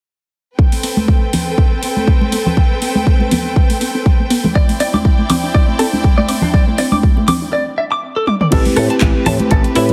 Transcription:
0.59 G3 C4 A4 B4 G5, kick
0.72 A3, open hi-hat
0.83 B3, open hi-hat
0.97 C4, high conga
1.08 G3, kick
1.22 A3
1.33 B3, open hi-hat, low conga
1.47 C4
1.58 G3, kick
1.71 A3
1.83 B3, open hi-hat
1.96 C4, high conga
2.07 G3, kick
2.21 A3, high conga
2.32 B3, open hi-hat
2.46 C4, low conga
2.57 G3, kick
2.70 A3
2.82 B3, open hi-hat
2.95 C4, high conga
3.07 G3, kick
3.20 A3, high conga
3.31 B3, open hi-hat, low conga
3.45 C4
3.56 G3, kick
3.70 A3, open hi-hat
3.81 B3, open hi-hat
3.95 C4
4.05 G3, kick
4.19 A3
4.30 B3, open hi-hat
4.44 C4, high conga, low conga
4.55 G3 C4 E4 D5 G5, kick
4.69 A3, open hi-hat
4.80 C4 D5, open hi-hat
4.94 D4 D6, high conga
5.05 G3, kick
5.18 A3
5.30 C4 D6, open hi-hat, low conga
5.43 D4
5.54 G3 D5, kick
5.68 A3
5.79 C4 A4, open hi-hat
5.93 D4, high conga
6.04 G3, kick
6.18 A3 D5, high conga
6.29 C4 D6, open hi-hat
6.42 D4, low conga
6.54 G3 D5, kick
6.67 A3
6.78 C4 D5, open hi-hat
6.92 D4 D6, high conga
7.03 G3, kick
7.17 A3, high conga
7.28 C4 D6, open hi-hat, low conga
7.42 D4
7.53 D5
7.78 E5
7.92 D6
8.16 A4
8.27 D6, high tom
8.41 D5, mid tom
8.51 A1 A3 C4 E4 G4 A4 B4, kick, closed hi-hat, crash
8.65 open hi-hat, high conga
8.76 A2 A4, cross-stick, open hi-hat
8.90 A5, closed hi-hat
9.01 A1, kick, clap, closed hi-hat, high conga
9.26 A2 A5, open hi-hat, low conga
9.40 closed hi-hat, high conga
9.51 A1 A4, kick, closed hi-hat
9.64 closed hi-hat
9.75 A2 C4 E4 G4 B4, open hi-hat
9.89 closed hi-hat, high conga

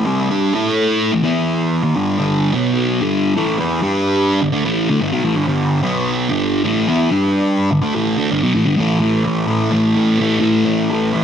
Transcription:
0.05 C3 G3 C4
0.29 G3 D4 G4
0.54 A3 E4 A4
1.12 A2 E3
1.23 E3 B3 E4
1.83 D#3 A#3
1.95 G2 D3 G3
2.19 G2 D3 G3
2.54 B2 F#3 B3
3.00 G2 D3 G3
3.36 A2 E3 A3
3.59 E3 B3 E4
3.82 G3 D4 G4
4.41 G2 D3
4.52 D3 A3
4.65 A2 E3 A3
4.89 D3 A3
5.00 G2 D3
5.12 B2 F#3
5.24 A2 E3
5.36 G2 D3
5.47 G2 D3 G3
5.82 B2 F#3 B3
6.29 G2 D3 G3
6.64 A2 E3 A3
6.88 E3 B3 E4
7.11 G3 D4 G4
7.71 G2 D3
7.82 D3 A3
7.95 A2 E3 A3
8.17 D3 A3
8.30 G2 D3
8.43 B2 F#3
8.54 A2 E3
8.66 G2 D3
8.77 A2 E3 A3
9.00 E3 A3
9.24 A2 E3 A3
9.47 E3 A3
9.71 A2 E3 A3
9.95 E3 A3
10.19 A2 E3 A3
10.41 A2 E3 A3
10.66 E3 A3
10.91 A2 E3 A3
11.13 E3 A3

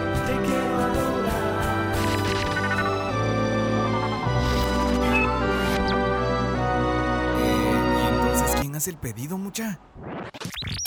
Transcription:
Already playing: G1 G2 E3 G3 B3 E4 G4 B4 G5 E6
0.38 F#4 G4 F#5
0.76 E3 G3 B3 E4 B4 E5 E6
1.17 G4
1.53 E4 G4 G5
1.91 G2 G3 D4 B4
1.96 D3 G3 D4 G4 B5 D6
2.34 B3
2.72 D4 G4 E5 E6
3.08 A1 A2 F#3 C4 C5 D5 D6
3.12 D3 C4 D4 F#4
3.50 C4
3.87 D4 F#4 C5 C6
4.25 B1 B2 G3 B3 D4 G4 B4 B5 D6
4.64 B3
5.01 G4 A4 A5
5.39 G3 B3 D4 G4 B4 G5 D6
5.43 G3
5.79 G4
6.17 D4 E4 E5
6.55 B2 D#3 F#3 B3 D#4 F#4 B4 F#5 D#6
6.94 B3
7.32 F#4 B4 B5
7.69 A#4 B4 A#5
8.10 F#4
8.49 D#4 G#4 G#5

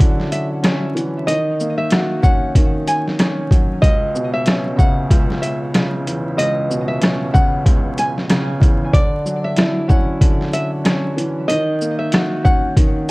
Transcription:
Already playing: F#3 C#4 E4
0.00 D3, kick, closed hi-hat
0.20 snare
0.32 E5, closed hi-hat, shaker
0.63 C#4, cross-stick, snare, closed hi-hat
0.95 E3, closed hi-hat, shaker
1.27 D#3 D#5, closed hi-hat
1.60 A#3, shaker
1.78 E5
1.91 F#4, cross-stick, snare, closed hi-hat
2.23 C#4 F#5, kick, shaker
2.55 D#3, kick, closed hi-hat
2.87 G#5, closed hi-hat, shaker
3.08 snare
3.19 C#4, cross-stick, snare, closed hi-hat
3.51 F#3, kick, closed hi-hat, shaker
3.82 C#2 D#5, kick, closed hi-hat
4.14 B2, shaker
4.34 E5
4.46 C#4, cross-stick, snare, closed hi-hat
4.77 C#3 F#5, kick, shaker
5.11 C#2, kick, closed hi-hat
5.31 snare
5.42 E5, closed hi-hat, shaker
5.74 C#3, cross-stick, snare, closed hi-hat
6.07 E2, closed hi-hat, shaker
6.37 C#2 D#5, closed hi-hat
6.69 B2, shaker
6.88 E5
7.01 C#4, cross-stick, snare, closed hi-hat
7.33 C#3 F#5, kick, shaker
7.65 C#2, kick, closed hi-hat
7.98 G#5, closed hi-hat, shaker
8.18 snare
8.30 C#3, cross-stick, snare, closed hi-hat
8.60 E2, kick, closed hi-hat, shaker
8.93 D3 D5, kick, closed hi-hat
9.25 F#3, shaker
9.44 E5
9.57 E4, cross-stick, snare, closed hi-hat
9.88 C#4 F#5, kick, shaker
10.21 D3, kick, closed hi-hat
10.41 snare
10.53 E5, closed hi-hat, shaker
10.84 C#4, cross-stick, snare, closed hi-hat
11.16 E3, closed hi-hat, shaker
11.48 D#3 D#5, closed hi-hat
11.81 A#3, shaker
11.99 E5
12.12 F#4, cross-stick, snare, closed hi-hat
12.44 C#4 F#5, kick, shaker
12.77 D#3, kick, closed hi-hat

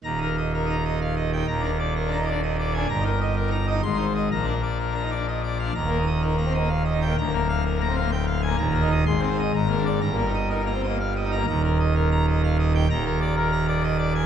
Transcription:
0.04 D#1 D#2 A#5
0.17 D#4
0.22 A#4
0.38 D#5
0.54 A#4
0.65 D#4
0.70 A#5
0.85 D#4 D#5
1.01 F5
1.16 D#5
1.33 D#4 G5
1.48 D#1 D#2 A#5
1.60 D4 A#4
1.79 D5
1.96 A#4
2.07 D4
2.11 A#5
2.19 D#4
2.26 D5
2.31 D4
2.43 D#5
2.59 D5
2.74 D4 G#5
2.89 G1 G2 A#5
3.00 D#4
3.05 A#4
3.21 D#5
3.36 A#4
3.48 D#4 A#5
3.67 D#4 D#5
3.83 G#1 G#2 C6
3.94 D#4 C5
4.14 D#5
4.31 A#1 A#2 A#5
4.43 D4 A#4
4.63 D5
4.79 A#4
4.92 D4 A#5
5.03 D#4
5.11 D5
5.16 D4
5.28 D#5
5.43 D5
5.59 D4 F5
5.75 D#1 D#2 A#5
5.87 A#3 A#4
5.99 D#4
6.07 D#5
6.22 D#4 A#4
6.34 A#3 A#5
6.46 C4
6.54 A#3 D#5
6.69 F5
6.85 D#5
6.93 D#4
7.02 G5
7.07 A#3
7.18 D1 D2 A#5
7.30 A#3 A#4
7.49 F5
7.65 A#4
7.77 A#3
7.81 A#5
7.89 C4
7.96 F5
8.00 A#3
8.12 G5
8.27 F5
8.42 G#5
8.47 A#3
8.58 D#1 D#2 A#5
8.70 A#3 A#4
8.82 D#4
8.91 D#5
9.06 G#1 G#2 C6
9.19 C4 C5
9.31 D#4
9.39 D#5
9.54 G#1 G#2 A#5
9.66 A#3
9.70 A#4
9.77 D4
9.86 D5
10.01 G1 G2 A#5
10.13 A#3
10.17 A#4
10.26 D#4
10.34 D#5
10.50 D#4 A#4
10.63 A#3
10.67 A#5
10.74 C4
10.83 A#3 D#5
11.00 F5
11.16 D#5
11.24 D#4
11.32 A#5
11.36 A#3
11.48 D#1 D#2 A#5
11.64 A#4
11.80 D#5
11.95 A#4
12.12 A#5
12.28 D#5
12.44 F5
12.59 D#5
12.75 G5
12.90 D#1 D#2 A#5
13.05 A#4
13.21 D5
13.37 A#4
13.52 A#5
13.68 D5
13.83 D#5
13.98 D5
14.15 G#5

